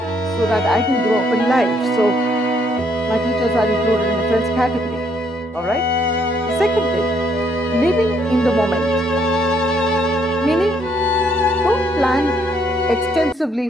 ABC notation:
X:1
M:3/4
L:1/16
Q:1/4=68
K:E
V:1 name="Violin"
z2 f4 g2 f4 | e8- e2 z2 | f4 e4 d4 | c4 a6 z2 |
a4 g4 f4 |]
V:2 name="Violin"
^A4 B4 B4 | B8- B3 z | B12 | c12 |
B12 |]
V:3 name="Viola"
E4 E4 D4 | G8- G3 z | G12 | A12 |
F12 |]
V:4 name="Cello" clef=bass
F,,4 B,,8 | E,,8- E,,3 z | E,,12- | E,,12 |
D,,12 |]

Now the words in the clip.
so that I can grow up in life. So my teachers are included in the friends category. All right. The second thing, living in the moment, meaning don't plan extensively